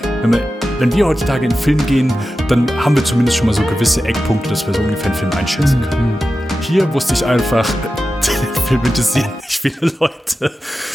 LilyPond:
<<
  \new Staff \with { instrumentName = "Analog synth pad" } { \time 4/4 \key ees \major \tempo 4 = 102 r1 | <bes' ees'' g'' ees'''>1~ | <bes' ees'' g'' ees'''>1 | <c'' f'' aes'' ees'''>1 | }
  \new Staff \with { instrumentName = "Resonator guitar played with a steel bar" } { \time 4/4 \key ees \major aes'8 c''8 aes'4 aes'4. r8 | ees'8 g'4 bes'8 bes'4 ees'8. r16 | bes'8 g'8 f'8 ees'8 ees'8 g'4 r8 | f'8 aes'4 c''8 aes'8 c''4 ees''8 | }
  \new Staff \with { instrumentName = "Synth keys" } { \time 4/4 \key ees \major <f aes c' ees' f'>8 <f aes c' ees' f'>8 <f aes c' ees' f'>8 <f aes c' ees' aes'>8 <f aes c' ees' f'>8 <f aes c' ees' f'>8 <f aes c' ees' f'>8 <f aes c' ees' f'>8 | <ees g bes ees' g'>8 <ees g bes ees' g'>8 <ees g bes ees' g'>8 <ees g bes ees' g'>8 <ees g bes ees' f'>8 <ees g bes ees' g'>8 <ees g bes ees' g'>8 <ees g bes ees' g'>8 | <ees g bes ees' g'>8 <ees g bes ees' g'>8 <ees g bes ees' g'>8 <ees g bes ees' g'>8 <ees g bes ees' g'>8 <ees g bes ees' g'>8 <ees g bes ees' g'>8 <ees g bes ees' g'>8 | <f aes c' ees' f'>8 <f aes c' ees' f'>8 <f aes c' ees' f'>8 <f aes c' ees' f'>8 <f aes c' ees' f'>8 <f aes c' ees' g'>8 <f aes c' ees' f'>8 <f aes c' ees' f'>8 | }
  \new Staff \with { instrumentName = "Analog synth bass" } { \clef bass \time 4/4 \key ees \major aes,,16 r16 aes,,16 r16 aes,,16 r16 aes,,16 aes,,16 aes,,16 r16 aes,,16 aes,,16 aes,,16 r16 aes,16 r16 | ees,16 r16 ees,16 r16 ees,16 r16 ees,16 ees,16 ees,16 r16 ees,16 ees,16 ees,16 r16 ees16 r16 | ees,16 r16 ees,16 r16 ees,16 r16 ees,16 ees,16 ees,16 r16 ees,16 ees,16 ees,16 r16 ees16 r16 | aes,,16 r16 aes,,16 r16 aes,,16 r16 aes,,16 aes,,16 aes,,16 r16 aes,,16 aes,,16 aes,,16 r16 aes,16 r16 | }
  \new DrumStaff \with { instrumentName = "Drums" } \drummode { \time 4/4 hh8 hh8 <hc hh sn>8 hh8 <hh bd>8 <hh bd>8 <hc hh sn>8 hh8 | <hh bd>8 hh8 <hc hh sn>8 hh8 hh8 <hh bd>8 <hc hh sn>8 hh8 | hh8 hh8 <hc hh sn>8 <hh bd>8 <hh bd>8 <hh bd>8 <hc hh sn>8 hh8 | <hh bd>8 hh8 <hc hh sn>8 hh8 hh8 <hh bd>8 <hc hh sn>8 hh8 | }
>>